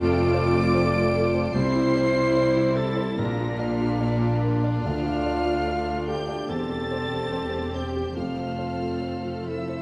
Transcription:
Already playing: double bass section F1, felt piano F2, cello section F2, french horn section A3 F4, viola section A3 F4, violin section A4 C5 D7, clarinet D5, flute D6
0.13 felt piano F4
0.34 felt piano C5
0.54 felt piano F4
0.75 felt piano C5
0.94 felt piano F4
1.15 felt piano A4
1.35 felt piano C5
1.53 felt piano C2, double bass section C2, cello section C3, viola section G3 E4, french horn section G3 E4, violin section E4 C7, clarinet C5, flute C6
1.76 felt piano E4
1.96 felt piano C5
2.16 felt piano E4
2.36 felt piano C5
2.57 felt piano E4
2.76 felt piano G4, clarinet A4, flute A5, violin section A6
2.97 felt piano C5
3.18 felt piano A#1, double bass section A#1, cello section A#2, viola section A#3 D4, french horn section A#3 D4, violin section F4 D5 A#6, clarinet A#4, flute A#5
3.38 felt piano F4
3.58 clarinet F4, felt piano D5, flute F5, violin section F6
3.80 felt piano F4
4.00 felt piano D5
4.22 felt piano F4
4.43 felt piano A#4
4.64 felt piano D5
4.82 cello section D2, felt piano D2, double bass section D2, viola section A3, french horn section A3, clarinet F4, flute F5, violin section F6
5.05 felt piano F4
5.26 felt piano D5
5.46 felt piano F4
5.67 felt piano D5
5.87 felt piano F4
6.07 clarinet G4, felt piano A4, flute G5, violin section G6
6.28 felt piano D5
6.48 double bass section E1, felt piano E2, cello section E2, french horn section G3 C4, viola section C4 G4, violin section G4 C5 A6, clarinet A4, flute A5
6.70 felt piano G4
6.91 felt piano C5
7.12 felt piano G4
7.33 felt piano C5
7.54 felt piano G4
7.74 clarinet G4, felt piano C5, flute G5, violin section G6
7.96 felt piano G4
8.15 double bass section F1, felt piano F2, cello section F2, viola section F3 A3, french horn section A3, clarinet F4, violin section A4 F6, flute F5
8.37 felt piano F4
8.59 felt piano C5
8.80 felt piano F4
9.02 felt piano C5
9.24 felt piano F4
9.46 clarinet E4, felt piano A4, flute E5, violin section E6
9.69 felt piano C5

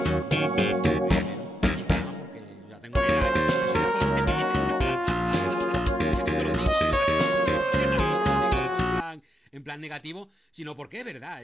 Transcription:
Already playing: tonewheel organ F#3 A#3 C#4 F#4
0.05 slap bass D#2, snare, closed hi-hat, low conga
0.31 slap bass D#3, tonewheel organ F#3 A#3 C#4 F#4, snare, closed hi-hat, low conga
0.45 low conga
0.58 slap bass G#2, snare, closed hi-hat, high conga, low conga
0.72 muted slap bass stroke
0.84 slap bass D#2, closed hi-hat, low conga
1.10 slap bass D#2, tonewheel organ A#3 C#4 D#4, kick, snare, high conga
1.63 slap bass D#2, tonewheel organ A#3 C#4 D#4, kick, snare, high conga
1.90 slap bass D#2, tonewheel organ A#3 C#4 D#4, kick, snare, high conga
2.95 tonewheel organ F#3 A#3 C#4 F4, trumpet C#5, muted slap bass stroke, kick, closed hi-hat
3.08 slap bass D#2
3.21 trumpet C5, kick, snare, closed hi-hat
3.35 slap bass D#2
3.48 tonewheel organ F#3 A#3 C#4 F#4, snare, closed hi-hat
3.62 muted slap bass stroke
3.75 slap bass D#2, trumpet A#4, closed hi-hat
3.88 muted slap bass stroke
4.00 slap bass C#2, tonewheel organ F#3 A#3 C#4 D#4, closed hi-hat
4.27 slap bass D#3, trumpet F#4, kick, closed hi-hat
4.54 slap bass C#2, closed hi-hat
4.80 slap bass C3, trumpet F4, kick, closed hi-hat
5.07 slap bass A#1, closed hi-hat
5.33 slap bass F#2, tonewheel organ F#3 A#3 C#4 G#4, snare, closed hi-hat
5.60 muted slap bass stroke, closed hi-hat
5.74 slap bass A#1
5.86 tonewheel organ F#3 A#3 C#4 F4, muted slap bass stroke, kick, closed hi-hat
6.00 slap bass D#2
6.13 kick, snare, closed hi-hat
6.27 slap bass D#2
6.39 closed hi-hat
6.54 slap bass A#1
6.66 trumpet D#5, muted slap bass stroke, kick, closed hi-hat
6.80 slap bass D#2
6.92 trumpet C#5, kick, closed hi-hat
7.07 slap bass D#2
7.18 tonewheel organ F#3 A#3 C#4 F4, snare, closed hi-hat
7.34 muted slap bass stroke
7.46 slap bass D#2, trumpet C5, closed hi-hat
7.60 muted slap bass stroke
7.72 slap bass C#2, tonewheel organ F#3 A#3 C#4 F4, closed hi-hat
7.98 slap bass D#3, trumpet G#4, kick, closed hi-hat
8.25 slap bass C#2, snare, closed hi-hat
8.51 slap bass C3, trumpet F#4, kick, closed hi-hat
8.79 slap bass A#1, closed hi-hat

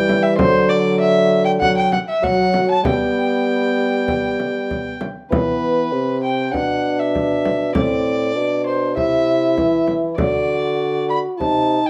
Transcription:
Already playing: bassoon E3, trombone G3, violin G5
0.09 frame drum
0.23 violin E5
0.38 bassoon D3, trombone F#3, violin C5, frame drum
0.69 violin D5
1.00 violin E5
1.45 violin G5
1.61 trombone F#3, violin F#5, frame drum
1.77 violin G5
1.92 violin F#5, frame drum
2.09 violin E5
2.22 trombone F#3, bassoon F#3, violin F#5, frame drum
2.54 frame drum
2.71 violin A5
2.84 bassoon G3, trombone B3, violin G5, frame drum
4.08 frame drum
4.40 frame drum
4.71 frame drum
5.01 frame drum
5.31 bassoon E3, trombone B3, violin B4, frame drum
5.92 bassoon C3, trombone C4
6.23 violin G5
6.53 bassoon B2, trombone D4, violin F#5, frame drum
6.99 violin E5
7.15 frame drum
7.45 frame drum
7.75 bassoon A2, trombone C4, violin D5, frame drum
8.36 bassoon B2, trombone D4
8.66 violin C5
8.96 bassoon C3, trombone E4, violin E5, frame drum
9.57 bassoon E3, frame drum
9.88 frame drum
10.17 bassoon D3, trombone F#4, violin D5, frame drum
11.10 violin B5
11.40 bassoon C3, trombone D#4, violin A5, frame drum
11.86 violin G5

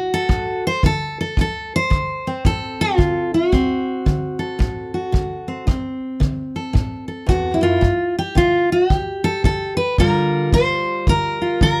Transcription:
Already playing: steel-string acoustic guitar D3 F#4
0.14 steel-string acoustic guitar A4
0.29 steel-string acoustic guitar A2, kick
0.67 steel-string acoustic guitar C5
0.83 steel-string acoustic guitar D3 A4, kick
1.21 steel-string acoustic guitar A4
1.37 steel-string acoustic guitar D2 A4, kick
1.76 steel-string acoustic guitar C5
1.90 steel-string acoustic guitar D3, kick
2.27 steel-string acoustic guitar C4
2.45 steel-string acoustic guitar A2 A4, kick
2.81 steel-string acoustic guitar F4
2.98 steel-string acoustic guitar D3, kick
3.34 steel-string acoustic guitar F#4
3.52 steel-string acoustic guitar D2 C4, kick
4.06 steel-string acoustic guitar D3, kick
4.39 steel-string acoustic guitar A4
4.59 steel-string acoustic guitar A2, kick
4.94 steel-string acoustic guitar F#4
5.12 steel-string acoustic guitar D3, kick
5.48 steel-string acoustic guitar C4
5.67 steel-string acoustic guitar D2 C4, kick
6.20 steel-string acoustic guitar D3, kick
6.56 steel-string acoustic guitar A4
6.73 steel-string acoustic guitar A2, kick
7.08 steel-string acoustic guitar A4
7.26 steel-string acoustic guitar E2 F#4, kick
7.54 steel-string acoustic guitar E4
7.61 steel-string acoustic guitar F#2 F4
7.81 steel-string acoustic guitar G2, kick
8.19 steel-string acoustic guitar G4
8.35 steel-string acoustic guitar D3 F4, kick
8.72 steel-string acoustic guitar F#4
8.90 steel-string acoustic guitar D3 G4, kick
9.24 steel-string acoustic guitar A4
9.44 steel-string acoustic guitar D3 A4, kick
9.77 steel-string acoustic guitar B4
9.98 steel-string acoustic guitar G2 D3 G3 F4 A#4, kick
10.53 steel-string acoustic guitar D3 C5, kick
11.07 steel-string acoustic guitar D3 A#4, kick
11.42 steel-string acoustic guitar F4
11.61 steel-string acoustic guitar D3 A#4, kick

